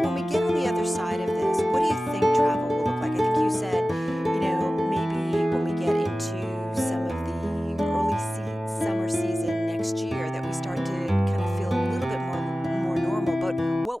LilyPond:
\new Staff \with { instrumentName = "Nylon-string guitar" } { \time 6/8 \key a \minor \tempo 4. = 62 << { r8 a'8 r2 | r8 a'8 r4 a'8 r8 | r8 a'8 r4 gis'8 r8 | r4 c'8 r4 d'8 |
r4. f'8 r4 | r4 c'8 r4 b8 | r4. f'8 r4 | } \\ { f16 f'8 f'16 a16 a'16 f'16 a16 a'16 g'16 a'16 f'16 | b,16 d'8 d'16 a16 a'16 b,16 dis'8 dis'16 a16 a'16 | e16 c'8 c'16 a16 a'16 e16 b8 b16 gis16 gis'16 | a,8 a8 a8 e,8 gis8 gis8 |
a,8 a8 e'4 e'8 a8 | c8 e8 e8 g,8 f8 f8 | c8 e8 e'4 e'8 e8 | } >> }